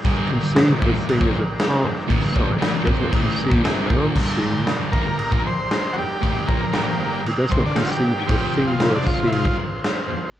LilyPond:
<<
  \new Staff \with { instrumentName = "Transistor combo organ" } { \time 4/4 \key g \minor \tempo 4 = 116 <g' bes' d''>1~ | <g' bes' d''>1 | <g' bes' d''>1~ | <g' bes' d''>1 |
<c' f' c''>1 | }
  \new Staff \with { instrumentName = "Transistor combo organ" } { \time 4/4 \key g \minor r1 | r1 | r4. bes'4 c''4 <fis' g'>8~ | <fis' g'>8 bes'8 <bes g'>4 r8 c'16 d'16 f'16 <fis' g'>8.~ |
<fis' g'>8. f'8 d'16 f'8 <e' f'>8 r4. | }
  \new Staff \with { instrumentName = "Distorted electric guitar" } { \clef bass \time 4/4 \key g \minor <g, d g>8 <g, d>16 <g, d>16 r16 <g, d>16 <a, e>16 <g, d>8 <bes, f>16 r4. | <a, e>16 <g, d>16 <bes, f>16 r16 <a, e>16 r16 <f c' f'>8 <a, e a>8 <g, d>16 <bes, f>16 <c g c'>8 <bes, f bes>8 | <g, d g>8 <g, d>16 <g, d>16 r16 <g, d>16 <a, e>16 <g, d>8 <bes, f>16 r4. | <a, e>16 <g, d>16 <bes, f>16 r16 <a, e>16 r16 <g, d>8 r8 <g, d>16 <g, d>16 <g, d>16 r8. |
<f, c f>8 <f, c>16 <f, c>16 r16 <f, c>16 <g, d>16 <f, c>8 <g, d>16 r4. | }
  \new DrumStaff \with { instrumentName = "Drums" } \drummode { \time 4/4 <cymc bd>4 <cymc sn>8 bd8 cymc16 bd8. <cymc sn>4 | <cymc bd>8 bd8 <cymc sn>8 bd8 <cymc bd>8. bd16 <cymc sn>8 bd8 | <cymc bd>4 <cymc sn>8 bd8 cymc16 bd8. <cymc sn>4 | <cymc bd>8 bd8 <cymc sn>4 cymc8 bd8 <cymc sn>4 |
<cymc bd>4 <cymc sn>8 bd8 cymc16 bd8. <cymc sn>4 | }
>>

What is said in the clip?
conceive of a thing as apart from sight, he does not conceive of an unseen, he does not conceive of a thing worth seeing,